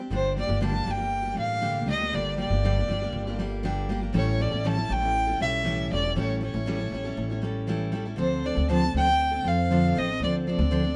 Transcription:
Already playing: G4
0.00 C4 D4
0.10 G1 G2 D3 G3 A#3 D4 G4
0.15 C5
0.37 G3 A#3 D4 G4 D5
0.47 G1 G3 A#3 D4 G4
0.60 G2 D3 G3 A#3 D4 G4
0.65 A5
0.71 G3 A#3 D4 G4
0.85 G1 G3 A#3 D4 G4
0.91 G5
0.97 G3 A#3 D4 G4
1.22 G3 A#3 D4 G4
1.34 A1 G3 A#3 D4
1.38 G4 F5
1.60 G2 D3 G3 A#3 D4 G4
1.86 D2 G3 A#3 D4 G4
1.90 D#5
2.00 G3 A#3 D4 G4
2.12 G1 G2 D3 G3 A#3 D4 G4 D5
2.37 G3 A#3 D4 G4 D5
2.50 G1 G3 A#3 D4 G4
2.63 G2 D3 G3 A#3 D4 G4
2.78 G3 A#3 D4 G4
2.88 G1 G3 A#3 D4 G4
3.02 G3 A#3 D4 G4
3.13 G1
3.27 G3 A#3 D4 G4
3.39 G3 A#3 D4 G4
3.63 G2 D3 G3 A#3 D4 G4
3.89 G3 A#3 D4 G4
4.01 G3 A#3 D4 G4
4.13 A1 A2 E3 G3 C#4 E4 A4
4.17 C#5
4.40 G3 C#4 E4 A4 D5
4.51 A1 G3 C#4 E4 A4
4.64 A2 E3 G3 C#4 E4 A4 A5
4.76 G3 C#4 E4 A4
4.88 A1 G3 C#4 E4 A4 G5
5.02 G3 C#4 E4 A4
5.27 G3 C#4 E4 A4
5.40 B1 G3 C#4 E4 A4 E5
5.64 A2 E3 G3 C#4 E4 A4
5.91 E1 G3 C#4 E4 A4 D5
6.03 G3 C#4 E4 A4
6.16 A1 A2 E3 G3 C#4 E4 A4 C#5
6.41 G3 C#4 E4 A4 C#5
6.54 A1 G3 C#4 E4 A4
6.66 A2 E3 G3 C#4 E4 A4
6.79 G3 C#4 E4 A4
6.91 A1 G3 C#4 E4 A4
7.04 G3 C#4 E4 A4
7.17 A1
7.30 G3 C#4 E4 A4
7.42 G3 C#4 E4 A4
7.67 A2 E3 G3 C#4 E4 A4
7.92 G3 C#4 E4 A4
8.05 G3 C#4 E4 A4
8.16 D2 D3 F3 C4 D4 A4
8.20 C5
8.43 F3 C4 D4 A4 D5
8.55 D2 C4 D4 A4
8.69 D3 F3 C4 D4 A4 A5
8.82 C4 D4 A4
8.94 D2 F3 C4 D4 A4 G5
9.07 C4 D4 A4
9.32 C4 D4 A4
9.44 F2 F3 C4 D4 A4
9.48 F5
9.71 D3 F3 C4 D4 A4
9.96 A1 F3 C4 D4 A4 D#5
10.08 C4 D4 A4
10.20 D2 D3 F3 C4 D4 D5
10.24 A4
10.47 F3 C4 D4 A4 D5
10.58 D2 C4 D4 A4
10.71 D3 F3 C4 D4 A4
10.83 C4 D4 A4

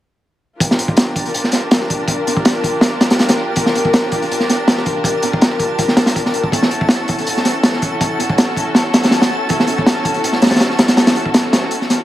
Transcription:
0.60 D4 F4 G4 A#4 A5, kick, closed hi-hat
0.71 snare
0.79 closed hi-hat
0.88 kick
0.97 snare, closed hi-hat
1.16 kick, closed hi-hat
1.26 closed hi-hat
1.34 closed hi-hat
1.44 snare
1.52 snare, closed hi-hat
1.71 snare, closed hi-hat
1.81 snare
1.90 kick, closed hi-hat
2.08 kick, closed hi-hat
2.27 closed hi-hat
2.37 kick
2.45 snare, closed hi-hat
2.64 kick, closed hi-hat
2.81 snare, closed hi-hat
3.01 snare, closed hi-hat
3.10 snare, closed hi-hat
3.19 snare, closed hi-hat
3.29 snare, closed hi-hat
3.56 kick, closed hi-hat
3.66 snare
3.75 closed hi-hat
3.85 kick
3.93 snare, closed hi-hat
4.12 kick, closed hi-hat
4.22 closed hi-hat
4.31 closed hi-hat
4.40 snare
4.49 snare, closed hi-hat
4.68 snare, closed hi-hat
4.77 snare
4.86 kick, closed hi-hat
5.04 kick, closed hi-hat
5.22 closed hi-hat
5.33 kick
5.41 snare, closed hi-hat
5.59 kick, closed hi-hat
5.79 kick, closed hi-hat
5.88 snare
5.97 snare, closed hi-hat
6.06 snare, closed hi-hat
6.16 kick, closed hi-hat
6.26 snare
6.34 closed hi-hat
6.44 kick
6.52 C#4 E4 F#4 A4, kick, closed hi-hat
6.62 snare
6.71 closed hi-hat
6.81 kick
6.89 snare, closed hi-hat
7.08 kick, closed hi-hat
7.18 closed hi-hat
7.27 closed hi-hat
7.37 snare
7.45 snare, closed hi-hat
7.63 snare, closed hi-hat
7.73 snare
7.82 kick, closed hi-hat
8.01 kick, closed hi-hat
8.20 closed hi-hat
8.30 kick
8.38 snare, closed hi-hat
8.57 kick, closed hi-hat
8.75 snare, closed hi-hat
8.94 snare, closed hi-hat
9.03 snare, closed hi-hat
9.11 snare, closed hi-hat
9.22 snare, closed hi-hat
9.49 kick, closed hi-hat
9.60 snare
9.67 closed hi-hat
9.78 kick
9.86 snare, closed hi-hat
10.05 kick, closed hi-hat
10.14 closed hi-hat
10.24 closed hi-hat
10.32 snare
10.42 snare, closed hi-hat
10.46 snare, closed hi-hat
10.51 snare, closed hi-hat
10.56 snare, closed hi-hat
10.60 snare, closed hi-hat
10.70 snare
10.79 snare, closed hi-hat
10.88 snare, closed hi-hat
10.97 snare, closed hi-hat
11.07 snare, closed hi-hat
11.16 closed hi-hat
11.26 kick
11.34 snare, closed hi-hat
11.53 snare, closed hi-hat
11.71 closed hi-hat
11.81 snare
11.90 snare, closed hi-hat

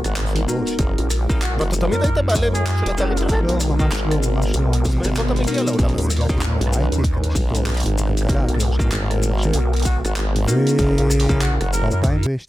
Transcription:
Already playing: G#3 B3 F#4 A#4, sub drop
0.04 G#1 F#4, cross-stick, closed hi-hat, maracas
0.16 clap, closed hi-hat, maracas
0.36 closed hi-hat
0.48 B3 D#4 F#4 A#4, maracas
0.67 closed hi-hat, maracas
0.79 F#1 C#4 E4 G#4 A#4, kick, closed hi-hat, maracas
0.98 A#1, closed hi-hat
1.10 cross-stick, open hi-hat, maracas
1.29 A#1 C#4 E4 G#4 A#4, kick, closed hi-hat, maracas
1.41 F#4, clap, closed hi-hat, maracas
1.60 F#1 F#4, cross-stick, closed hi-hat
1.73 maracas
1.92 F#2 A#4, maracas
2.03 A#4, kick, closed hi-hat, maracas
2.29 closed hi-hat
2.35 kick, open hi-hat, maracas
2.54 G#4, closed hi-hat, maracas
2.67 clap, closed hi-hat, maracas
2.86 E1, closed hi-hat
2.98 F#1 C#4 E4 G#4 A#4, maracas
3.17 closed hi-hat, maracas
3.28 G#1 B3 D#4 F#4 A#4, kick, closed hi-hat, maracas
3.48 B1, closed hi-hat
3.60 cross-stick, open hi-hat, maracas
3.79 B3 D#4 F#4 A#4, kick, closed hi-hat, maracas
3.91 G#1, clap, closed hi-hat, maracas
4.11 cross-stick, closed hi-hat
4.23 maracas
4.42 maracas
4.54 B1, closed hi-hat, maracas
4.73 closed hi-hat
4.85 kick, open hi-hat, maracas
5.04 G#1, cross-stick, closed hi-hat, maracas
5.16 clap, closed hi-hat, maracas
5.36 closed hi-hat
5.44 B3 D#4 F#4 A#4, closed hi-hat, maracas
5.48 closed hi-hat
5.54 closed hi-hat
5.58 closed hi-hat
5.67 closed hi-hat, maracas
5.73 closed hi-hat
5.79 B1 C#4 D#4 F#4 G#4 B4, kick, closed hi-hat, maracas
5.89 closed hi-hat
5.98 D#2, closed hi-hat
6.10 cross-stick, open hi-hat, maracas
6.17 open hi-hat
6.21 open hi-hat
6.29 D#2 C#4 D#4 F#4 G#4, kick, closed hi-hat, open hi-hat, maracas
6.38 clap, closed hi-hat, open hi-hat, maracas
6.61 B1, closed hi-hat
6.67 cross-stick
6.73 maracas
6.92 D#2, closed hi-hat, maracas
7.04 kick, closed hi-hat, maracas
7.24 closed hi-hat
7.35 B1, kick, open hi-hat, maracas
7.55 closed hi-hat, maracas
7.66 clap, closed hi-hat, maracas
7.69 closed hi-hat
7.72 closed hi-hat
7.74 closed hi-hat
7.77 closed hi-hat
7.80 closed hi-hat
7.83 G#1, closed hi-hat
7.86 closed hi-hat
7.98 maracas
8.17 closed hi-hat, maracas
8.28 G#1 B3 D#4 F#4 A#4, kick, closed hi-hat, maracas
8.48 B1, closed hi-hat
8.54 cross-stick
8.60 open hi-hat, maracas
8.79 B3 D#4 F#4 A#4, kick, closed hi-hat, maracas
8.92 G#1, clap, closed hi-hat, maracas
9.11 cross-stick, closed hi-hat
9.23 maracas
9.42 maracas
9.53 B1, closed hi-hat, maracas
9.73 closed hi-hat
9.76 closed hi-hat
9.80 closed hi-hat
9.82 F#4, kick, closed hi-hat, open hi-hat, maracas
10.05 G#1 F#4, cross-stick, closed hi-hat, maracas
10.16 clap, closed hi-hat, maracas
10.36 closed hi-hat
10.48 B3 D#4 F#4 A#4, maracas
10.67 closed hi-hat, maracas
10.79 F#1 C#4 E4 F#4 G#4 A#4, kick, closed hi-hat, maracas
10.98 A#1, closed hi-hat
11.10 cross-stick, maracas
11.20 open hi-hat
11.29 A#1 C#4 E4 G#4 A#4, kick, closed hi-hat, maracas
11.41 F#4, clap, closed hi-hat, maracas
11.61 F#1 F#4, cross-stick, closed hi-hat
11.72 A#4, maracas
11.91 F#2 A#4, maracas
12.04 kick, closed hi-hat, maracas
12.23 closed hi-hat

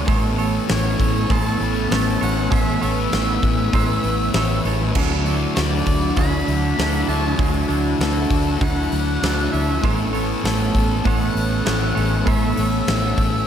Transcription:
0.06 A1 A2 E3 A3 B3 C#4 E4 A4 C#5, kick, open hi-hat
0.36 E3 A3 E4 A4 C#5, open hi-hat
0.68 A1 A2 E3 A3 C#5, snare, open hi-hat
0.97 A1 E3 A3, kick, open hi-hat
1.29 A1 A2 E3 A3 B3 E4 A4 C#5 A5, kick, open hi-hat
1.59 A1 E3 A3, open hi-hat
1.89 A1 A2 E3 A3 B3 E4 A4 C#5, snare, open hi-hat
2.20 A1 E3 A3 E4 A4 C#5 F#5, open hi-hat
2.50 A1 A2 E3 A3 B3 E4 A4 B4 C#5 E5, kick, open hi-hat
2.81 A1 E3 A3 E4 A4 C#5 E5, open hi-hat
3.11 A1 A2 E3 A3, snare, open hi-hat
3.42 A1 E3 A3, kick, open hi-hat
3.72 A1 A2 E3 A3 B3 E4 A4 C#5, kick, open hi-hat
4.03 A1 E3 A3, open hi-hat
4.33 A1 A2 E3 A3 B3 E4 A4 C#5, snare, open hi-hat
4.64 A1 E3 A3 E4 A4 C#5, open hi-hat
4.92 D2 D3 F#3 A3 D4 E4 F#4, kick, crash
4.96 D4 E4 A4
5.25 A3 D4 E4 A4, open hi-hat
5.29 D4
5.55 D2 D3 A3 D4 D5, snare, open hi-hat
5.86 D2 A3 D4, kick, open hi-hat
6.16 D2 D3 F#3 A3 D4 E4 A4 B5, kick, open hi-hat
6.47 D2 A3 D4, open hi-hat
6.77 D2 D3 F#3 A3 D4 E4 A4, snare, open hi-hat
7.07 D2 A3 D4 E4 A4 A5, open hi-hat
7.37 D2 D3 F#3 A3 D4 E4 A4, kick, open hi-hat
7.68 D2 A3 D4 E4 A4, open hi-hat
7.98 D2 D3 A3 D4 A4, snare, open hi-hat
8.29 D2 A3 D4, kick, open hi-hat
8.59 D2 D3 F#3 A3 D4 E4 A4 F#5, kick, open hi-hat
8.90 D2 A3 D4, open hi-hat
9.21 D2 D3 F#3 A3 D4 E4 A4, snare, open hi-hat
9.52 D2 A3 D4 E4 A4 E5, open hi-hat
9.82 A1 A2 E3 A3 B3 C#4 E4 A4 C#5, kick, open hi-hat
10.13 E3 A3 E4 A4 C#5, open hi-hat
10.43 A1 A2 E3 A3 A4, snare, open hi-hat
10.74 A1 E3 A3, kick, open hi-hat
11.05 A1 A2 E3 A3 B3 E4 A4 C#5 F#5, kick, open hi-hat
11.35 A1 E3 A3, open hi-hat
11.65 A1 A2 E3 A3 B3 E4 A4 C#5, snare, open hi-hat
11.95 A1 E3 A3 E4 A4 C#5, open hi-hat
12.26 A1 A2 E3 A3 B3 E4 A4 C#5 E5, kick, open hi-hat
12.56 A1 E3 A3 E4 A4 C#5, open hi-hat
12.87 A1 A2 E3 A3, snare, open hi-hat
13.17 A1 E3 A3, kick, open hi-hat

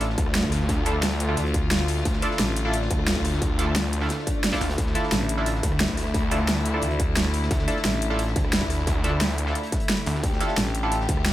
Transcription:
Already playing: A1 D3 A3 F4
0.00 closed hi-hat
0.10 snare
0.18 D2, kick, closed hi-hat
0.26 cross-stick
0.35 snare, closed hi-hat
0.43 kick
0.52 D2, cross-stick, snare, closed hi-hat, open hi-hat
0.60 snare
0.69 kick, closed hi-hat
0.78 cross-stick
0.85 D4 E4 F4 A4, closed hi-hat
0.95 cross-stick
1.03 snare, closed hi-hat, open hi-hat
1.20 closed hi-hat
1.29 D4 E4 F4 A4, cross-stick
1.37 D2, closed hi-hat
1.46 closed hi-hat
1.54 kick, closed hi-hat
1.71 snare, closed hi-hat
1.80 cross-stick, snare
1.88 closed hi-hat, open hi-hat
1.97 snare
2.05 D2, kick, closed hi-hat
2.13 snare
2.22 D4 E4 F4 A4, closed hi-hat
2.31 snare
2.39 A1, snare, closed hi-hat
2.48 snare
2.56 closed hi-hat
2.65 D4 E4 F4 A4
2.73 closed hi-hat
2.82 snare
2.90 D2, kick, closed hi-hat
2.99 cross-stick
3.07 snare, closed hi-hat
3.16 kick
3.24 D2, cross-stick, snare, closed hi-hat, open hi-hat
3.33 snare
3.42 kick, closed hi-hat
3.50 cross-stick
3.59 D4 E4 F4 A4, closed hi-hat
3.67 cross-stick
3.75 snare, closed hi-hat, open hi-hat
3.93 closed hi-hat
4.01 D4 E4 F4 A4, cross-stick
4.09 snare, closed hi-hat, swell
4.18 snare
4.27 kick, closed hi-hat
4.44 snare, closed hi-hat
4.52 D4 E4 F4 A4, kick, cross-stick, snare, closed hi-hat
4.61 D2, snare, closed hi-hat, open hi-hat
4.69 snare, closed hi-hat
4.78 D2 E4, kick, closed hi-hat
4.87 snare
4.95 D4 E4 F4 A4, closed hi-hat
5.03 snare
5.12 A1, snare, closed hi-hat
5.20 snare
5.29 closed hi-hat
5.38 D4 E4 F4 A4
5.46 closed hi-hat
5.55 snare
5.63 D2, kick, closed hi-hat
5.72 cross-stick
5.80 snare, closed hi-hat
5.89 kick
5.97 D2, cross-stick, snare, closed hi-hat, open hi-hat
6.05 snare
6.14 kick, closed hi-hat
6.23 cross-stick
6.31 D4 E4 F4 A4, closed hi-hat
6.40 cross-stick
6.48 snare, closed hi-hat, open hi-hat
6.65 closed hi-hat
6.74 D4 E4 F4 A4, cross-stick
6.82 D2, closed hi-hat
6.91 closed hi-hat
7.00 kick, closed hi-hat
7.16 snare, closed hi-hat
7.24 cross-stick, snare
7.34 closed hi-hat, open hi-hat
7.42 snare
7.51 D2, kick, closed hi-hat
7.59 snare
7.68 D4 E4 F4 A4, closed hi-hat
7.76 snare
7.85 A1, snare, closed hi-hat
7.94 snare
8.02 closed hi-hat
8.10 D4 E4 F4 A4
8.19 closed hi-hat
8.27 snare
8.36 D2, kick, closed hi-hat
8.45 cross-stick
8.53 snare, closed hi-hat
8.62 kick
8.70 D2, cross-stick, snare, closed hi-hat, open hi-hat
8.78 snare
8.87 kick, closed hi-hat
8.96 cross-stick
9.04 D4 E4 F4 A4, closed hi-hat
9.13 cross-stick
9.21 snare, closed hi-hat, open hi-hat
9.38 closed hi-hat
9.47 D4 E4 F4 A4, cross-stick, snare
9.55 closed hi-hat
9.63 closed hi-hat
9.72 kick, snare, closed hi-hat
9.80 closed hi-hat
9.89 snare, closed hi-hat
9.98 cross-stick, snare
10.06 D2, closed hi-hat, open hi-hat
10.15 snare
10.23 D2 G4, kick, closed hi-hat
10.32 snare
10.40 D4 E4 F4 A4, closed hi-hat
10.48 snare
10.57 A1, snare, closed hi-hat
10.66 snare
10.75 closed hi-hat
10.83 D4 E4 F4 A4
10.92 closed hi-hat
11.01 snare
11.08 D2, kick, closed hi-hat
11.17 cross-stick
11.25 snare, closed hi-hat

